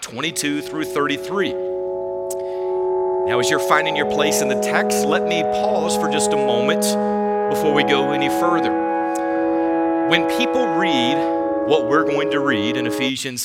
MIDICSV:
0, 0, Header, 1, 2, 480
1, 0, Start_track
1, 0, Tempo, 500000
1, 12575, End_track
2, 0, Start_track
2, 0, Title_t, "Glass harmonica"
2, 0, Program_c, 0, 92
2, 26, Note_on_c, 0, 76, 64
2, 26, Note_on_c, 0, 80, 59
2, 26, Note_on_c, 0, 81, 75
2, 27, Note_on_c, 0, 66, 64
2, 27, Note_on_c, 0, 73, 62
2, 3592, Note_off_c, 0, 66, 0
2, 3592, Note_off_c, 0, 73, 0
2, 3592, Note_off_c, 0, 76, 0
2, 3592, Note_off_c, 0, 80, 0
2, 3592, Note_off_c, 0, 81, 0
2, 3627, Note_on_c, 0, 71, 62
2, 3627, Note_on_c, 0, 75, 64
2, 3628, Note_on_c, 0, 56, 66
2, 3628, Note_on_c, 0, 68, 62
2, 3628, Note_on_c, 0, 78, 75
2, 5411, Note_off_c, 0, 78, 0
2, 5429, Note_on_c, 0, 80, 75
2, 7192, Note_off_c, 0, 75, 0
2, 7193, Note_off_c, 0, 56, 0
2, 7193, Note_off_c, 0, 68, 0
2, 7230, Note_on_c, 0, 64, 66
2, 7230, Note_on_c, 0, 73, 62
2, 7230, Note_on_c, 0, 78, 61
2, 9012, Note_off_c, 0, 78, 0
2, 9028, Note_on_c, 0, 76, 64
2, 10790, Note_off_c, 0, 71, 0
2, 10791, Note_off_c, 0, 80, 0
2, 10794, Note_off_c, 0, 64, 0
2, 10811, Note_off_c, 0, 76, 0
2, 10827, Note_on_c, 0, 63, 68
2, 10828, Note_on_c, 0, 68, 63
2, 12575, Note_off_c, 0, 63, 0
2, 12575, Note_off_c, 0, 68, 0
2, 12575, Note_off_c, 0, 73, 0
2, 12575, End_track
0, 0, End_of_file